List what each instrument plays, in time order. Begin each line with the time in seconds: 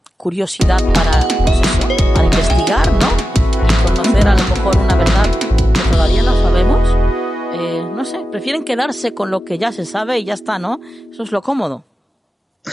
0.60 sub bass E1, tine electric piano B3 E4 F#4 G#4 D#5, analog synth pad B3 F#4 G#4, kick, closed hi-hat
0.78 closed hi-hat
0.84 sub bass E1, tine electric piano B3 E4 F#4
0.89 tine electric piano G#4 D#5
0.95 synth bell G#5, snare, closed hi-hat
1.04 closed hi-hat
1.13 sub bass B1, synth bell F#5, closed hi-hat
1.21 closed hi-hat
1.30 snare, closed hi-hat
1.38 sub bass E1
1.44 tine electric piano B3 E4 F#4, synth bell E5, kick, closed hi-hat
1.49 tine electric piano G#4 E5
1.64 snare, closed hi-hat
1.73 sub bass E1, kick, closed hi-hat
1.81 snare, closed hi-hat
1.90 synth bell C#5
1.97 sub bass E1, tine electric piano B3 E4 F#4 G#4 D#5, kick, closed hi-hat
2.16 kick, closed hi-hat
2.21 sub bass E1, tine electric piano B3 E4 F#4
2.26 tine electric piano G#4 D#5
2.33 synth bell E5, snare, closed hi-hat
2.41 snare, closed hi-hat
2.50 sub bass B1, synth bell G#5, snare, closed hi-hat
2.59 closed hi-hat
2.67 snare, closed hi-hat
2.76 sub bass E1
2.83 tine electric piano B3 E4 F#4 G#4 E5, kick, closed hi-hat
3.01 snare, closed hi-hat
3.10 sub bass E1, closed hi-hat
3.18 analog synth pad C4 E4 B4, snare, closed hi-hat
3.34 sub bass A1, tine electric piano C4 E4 F#4 A4 E5, kick, closed hi-hat
3.53 closed hi-hat
3.58 sub bass A1, tine electric piano C4 E4 F#4
3.63 tine electric piano A4 E5
3.70 snare, closed hi-hat
3.79 closed hi-hat
3.87 sub bass E1, closed hi-hat
3.96 closed hi-hat
4.04 snare, closed hi-hat
4.13 sub bass A1
4.18 tine electric piano C4 E4 F#4, kick, closed hi-hat
4.23 tine electric piano A4 F#5
4.38 snare, closed hi-hat
4.47 sub bass A1, kick, closed hi-hat
4.56 snare, closed hi-hat
4.71 sub bass A1, tine electric piano C4 E4 F#4 A4 E5, kick, closed hi-hat
4.90 kick, closed hi-hat
4.96 sub bass A1, tine electric piano C4 E4 F#4
5.00 tine electric piano A4 E5
5.07 snare, closed hi-hat
5.16 snare, closed hi-hat
5.24 sub bass E1, snare, closed hi-hat
5.33 closed hi-hat
5.41 snare, closed hi-hat
5.50 sub bass A1
5.58 kick, closed hi-hat
5.76 snare, closed hi-hat
5.83 sub bass A1, tine electric piano C4 E4 F#4 A4 E5, closed hi-hat
5.88 tine electric piano B3 E4
5.93 sub bass E1, analog synth pad F#4 G#4 B4 D#5, tine electric piano F#4 G#4, kick, crash
5.98 tine electric piano D#5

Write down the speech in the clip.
curiosidad para, pues eso, para investigar, ¿no? Y conocer a lo mejor una verdad que todavía no sabemos eh, no sé, prefieren quedarse con lo que ya se sabe y ya está, ¿no? Eso es lo cómodo.